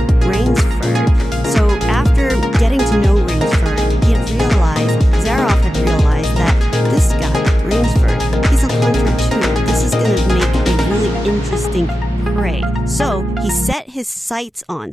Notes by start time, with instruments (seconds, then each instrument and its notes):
Already playing: analog synth pad C#3 F3 G#3 A#3 F4
0.09 detuned saw bass A#2, grand piano A#3 C#4 F4 G#4 A#4, kick, closed hi-hat
0.21 grand piano A#3 C#4 F4 G#4 A#4, synth pluck G#4, closed hi-hat
0.33 detuned saw bass A#1, synth pluck G#4, open hi-hat
0.46 grand piano A#3 C#4 F4 G#4 A#4, closed hi-hat
0.58 detuned saw bass A#1, grand piano A#3 C#4 F4 G#4 A#4, synth pluck F5, kick, clap, closed hi-hat
0.71 synth pluck A#5
0.83 detuned saw bass A#2, grand piano A#3 C#4 F4 G#4 A#4, open hi-hat
0.95 synth pluck G#4, closed hi-hat
1.07 detuned saw bass A#1, grand piano A#3 C#4 F4 G#4 A#4, synth pluck G#4, kick, closed hi-hat
1.19 grand piano A#3 C#4 F4 G#4 A#4, clap, open hi-hat
1.32 detuned saw bass A#1, synth pluck F5, open hi-hat
1.44 grand piano A#3 C#4 F4 G#4 A#4, synth pluck A#5, closed hi-hat
1.56 detuned saw bass A#1, grand piano A#3 C#4 F4 A#4, kick, clap, closed hi-hat
1.69 synth pluck G#4, closed hi-hat
1.81 detuned saw bass A#1, grand piano A#3 C#4 F4 G#4 A#4, synth pluck G#4, open hi-hat
1.94 closed hi-hat
2.06 detuned saw bass A#2, grand piano A#3 C#4 F4 G#4 A#4, synth pluck F5, kick, closed hi-hat
2.18 grand piano A#3 C#4 F4 G#4 A#4, synth pluck A#5, closed hi-hat
2.30 detuned saw bass A#1, synth pluck A#4, open hi-hat
2.43 grand piano A#3 C#4 F4 G#4 A#4, synth pluck A#4, closed hi-hat
2.54 detuned saw bass A#2, grand piano A#3 C#4 F4 G#4 A#4, synth pluck G#4, kick, clap, closed hi-hat
2.79 detuned saw bass A#1, grand piano A#3 C#4 F4 G#4 A#4, synth pluck G#4, open hi-hat
2.92 synth pluck G#4, closed hi-hat
3.03 detuned saw bass A#1, analog synth pad C3 D#3 A#3 D#4, grand piano A#3 C4 D#4 A#4, synth pluck G#4, kick, closed hi-hat, shekere
3.16 grand piano A#3 C4 D#4 G#4 A#4, shekere
3.28 detuned saw bass A#1, synth pluck D#5, snare, closed hi-hat, open hi-hat, shekere
3.41 grand piano A#3 C4 D#4 G#4 A#4, synth pluck A#5, closed hi-hat, shekere
3.53 detuned saw bass A#1, grand piano A#3 C4 D#4 A#4, kick, snare, clap, closed hi-hat, shekere
3.66 synth pluck G#4, closed hi-hat
3.77 detuned saw bass A#1, grand piano A#3 C4 D#4 G#4 A#4, synth pluck G#4, closed hi-hat, open hi-hat, shekere
3.90 snare, closed hi-hat, shekere
4.02 detuned saw bass A#2, grand piano A#3 C4 D#4 G#4 A#4, synth pluck D#5, kick, closed hi-hat, shekere
4.15 grand piano A#3 C4 D#4 G#4 A#4, synth pluck A#5, closed hi-hat
4.27 detuned saw bass A#1, closed hi-hat, open hi-hat, shekere
4.39 grand piano A#3 C4 D#4 G#4 A#4, synth pluck G#4, cross-stick, closed hi-hat, shekere
4.51 detuned saw bass A#1, grand piano A#3 C4 D#4 A#4, synth pluck G#4, kick, snare, clap, closed hi-hat, shekere
4.64 shekere
4.76 detuned saw bass A#2, grand piano A#3 C4 D#4 G#4 A#4, synth pluck D#5, cross-stick, closed hi-hat, open hi-hat, shekere
4.89 synth pluck A#5, closed hi-hat, shekere
5.01 detuned saw bass A#1, grand piano C4 D#4 G#4 A#4, kick, closed hi-hat, shekere
5.13 grand piano A#3 C4 D#4 G#4 A#4, synth pluck G#4, snare, clap, shekere
5.25 detuned saw bass A#1, synth pluck G#4, closed hi-hat, open hi-hat, shekere
5.38 grand piano A#3 C4 D#4 G#4 A#4, closed hi-hat, shekere
5.49 detuned saw bass A#1, synth pluck D#5, kick, snare, clap, closed hi-hat, shekere
5.62 synth pluck A#5, closed hi-hat
5.74 detuned saw bass A#1, grand piano A#3 C4 D#4 G#4 A#4, closed hi-hat, open hi-hat, shekere
5.86 synth pluck G#4, snare, closed hi-hat, shekere
5.99 detuned saw bass A#2, grand piano A#3 C4 D#4 G#4 A#4, synth pluck G#4, kick, closed hi-hat, shekere
6.12 grand piano A#3 C4 D#4 G#4 A#4, closed hi-hat
6.23 detuned saw bass A#1, synth pluck D#5, open hi-hat, shekere
6.36 grand piano A#3 C4 D#4 G#4 A#4, synth pluck A#5, closed hi-hat, shekere
6.47 detuned saw bass A#1, grand piano A#3 C4 D#4 G#4 A#4, kick, snare, clap, closed hi-hat, shekere
6.61 synth pluck G#4, snare, shekere
6.73 detuned saw bass A#2, grand piano A#3 C4 D#4 G#4 A#4, synth pluck G#4, closed hi-hat, open hi-hat, shekere
6.85 cross-stick, snare, closed hi-hat, shekere
6.97 detuned saw bass A#1, grand piano A#3 C4 D#4 G#4 A#4, analog synth pad C4, synth pluck D#5, kick, closed hi-hat, shekere
7.10 grand piano A#3 C4 D#4 G#4 A#4, synth pluck A#5, shekere
7.22 detuned saw bass A#1, snare, closed hi-hat, open hi-hat, shekere
7.35 grand piano A#3 C4 D#4 G#4 A#4, synth pluck G#4, closed hi-hat, shekere
7.46 detuned saw bass A#1, synth pluck G#4, kick, snare, clap, closed hi-hat, shekere
7.59 closed hi-hat
7.71 detuned saw bass A#1, grand piano A#3 C4 D#4 G#4 A#4, synth pluck D#5, closed hi-hat, open hi-hat, shekere
7.84 synth pluck A#5, snare, closed hi-hat, shekere
7.96 detuned saw bass A#2, grand piano A#3 C4 D#4 G#4 A#4, kick, closed hi-hat, shekere
8.08 grand piano A#3 C4 D#4 G#4 A#4, synth pluck G#4, closed hi-hat
8.20 detuned saw bass A#1, synth pluck G#4, closed hi-hat, open hi-hat, shekere
8.33 grand piano A#3 C4 D#4 G#4 A#4, cross-stick, closed hi-hat, shekere
8.44 detuned saw bass A#1, grand piano A#3 C4 D#4 G#4 A#4, synth pluck D#5, kick, snare, clap, closed hi-hat, shekere
8.58 synth pluck A#5, shekere
8.69 detuned saw bass A#2, grand piano A#3 C4 D#4 G#4 A#4, cross-stick, closed hi-hat, open hi-hat, shekere
8.82 synth pluck G#4, closed hi-hat, shekere
8.94 detuned saw bass A#1, grand piano A#3 C4 D#4 G#4 A#4, synth pluck G#4, closed hi-hat, shekere
9.06 grand piano A#3 C4 D#4 G#4 A#4, snare, clap, open hi-hat, shekere
9.18 detuned saw bass A#1, synth pluck D#5, closed hi-hat, open hi-hat, shekere
9.31 grand piano A#3 C4 D#4 G#4 A#4, synth pluck A#5, closed hi-hat, shekere
9.43 detuned saw bass A#1, grand piano A#3 C4 D#4 G#4 A#4, snare, clap, closed hi-hat, shekere
9.56 synth pluck G#4, closed hi-hat
9.68 detuned saw bass A#1, grand piano A#3 C4 D#4 G#4 A#4, synth pluck G#4, snare, closed hi-hat, open hi-hat, shekere
9.80 closed hi-hat, shekere
9.92 detuned saw bass A#2, grand piano A#3 C4 D#4 G#4 A#4, synth pluck D#5, closed hi-hat, shekere
10.05 grand piano A#3 C4 D#4 G#4 A#4, synth pluck A#5, snare, closed hi-hat, shekere
10.17 detuned saw bass A#1, grand piano A#3 C4 D#4 G#4 A#4, open hi-hat, shekere
10.29 grand piano A#3 C4 D#4 G#4 A#4, synth pluck G#4, closed hi-hat, shekere
10.41 detuned saw bass A#1, synth pluck C5, snare, clap, closed hi-hat, shekere
10.54 grand piano A#3 C4 D#4 G#4 D#5, snare, closed hi-hat, shekere
10.66 detuned saw bass A#1, synth pluck A#4, snare, closed hi-hat, open hi-hat, shekere
10.79 grand piano A#3 C4 D#4 G#4 A#4, synth pluck A#4, snare, closed hi-hat, shekere
10.91 detuned saw bass A#1, analog synth pad C#3 F3 G#3 A#3 F4, grand piano A#3 C#4 F4 G#4 A#4, synth pluck G#4, downlifter
11.15 synth pluck F5
11.28 synth pluck A#5
11.53 synth pluck G#4
11.65 synth pluck G#4
11.89 synth pluck F5
12.02 synth pluck A#5
12.26 synth pluck G#4
12.38 synth pluck G#4
12.63 synth pluck F5
12.76 synth pluck A#5
13.00 synth pluck G#4
13.12 synth pluck G#4
13.37 synth pluck F5
13.49 synth pluck A#5